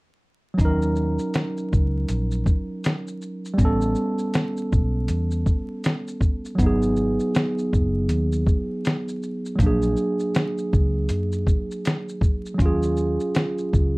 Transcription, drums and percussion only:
0.58 kick, closed hi-hat, shaker
0.82 shaker
0.96 shaker
1.19 shaker
1.34 snare, closed hi-hat, shaker
1.57 shaker
1.73 kick, shaker
2.08 closed hi-hat, shaker
2.31 shaker
2.46 kick, shaker
2.84 snare, closed hi-hat, shaker
3.07 shaker
3.22 shaker
3.45 shaker
3.58 kick, closed hi-hat, shaker
3.81 shaker
3.95 shaker
4.19 shaker
4.34 snare, closed hi-hat, shaker
4.57 shaker
4.72 kick, shaker
5.08 closed hi-hat, shaker
5.31 shaker
5.46 kick, shaker
5.84 snare, closed hi-hat, shaker
6.08 shaker
6.21 kick, shaker
6.45 shaker
6.58 kick, closed hi-hat, shaker
6.82 shaker
6.96 shaker
7.20 shaker
7.35 snare, closed hi-hat, shaker
7.58 shaker
7.73 kick, shaker
8.09 closed hi-hat, shaker
8.32 shaker
8.47 kick, shaker
8.85 snare, closed hi-hat, shaker
9.08 shaker
9.23 shaker
9.46 shaker
9.59 kick, closed hi-hat, shaker
9.82 shaker
9.97 shaker
10.20 shaker
10.35 snare, closed hi-hat, shaker
10.58 shaker
10.73 kick, shaker
11.09 closed hi-hat, shaker
11.32 shaker
11.47 kick, shaker
11.71 shaker
11.85 snare, closed hi-hat, shaker
12.09 shaker
12.21 kick, shaker
12.46 shaker
12.59 kick, closed hi-hat, shaker
12.83 shaker
12.97 shaker
13.20 shaker
13.35 snare, closed hi-hat, shaker
13.58 shaker
13.73 kick, shaker

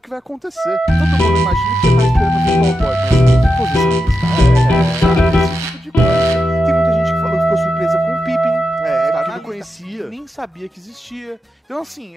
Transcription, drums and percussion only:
0.88 long guiro
1.19 high conga, short guiro
1.35 short guiro
1.51 long guiro
1.83 high conga, short guiro
1.99 short guiro
2.15 long guiro
2.47 high conga, short guiro
2.63 short guiro
2.79 long guiro
3.11 high conga, low conga, short guiro
3.27 low conga, short guiro
3.43 long guiro
3.74 high conga, short guiro
3.91 short guiro
4.07 long guiro
4.23 high conga
4.38 high conga, short guiro
4.55 short guiro
4.70 high conga, long guiro
5.02 high conga, long guiro
5.18 high conga, long guiro
5.34 high conga, long guiro
5.97 low conga, long guiro

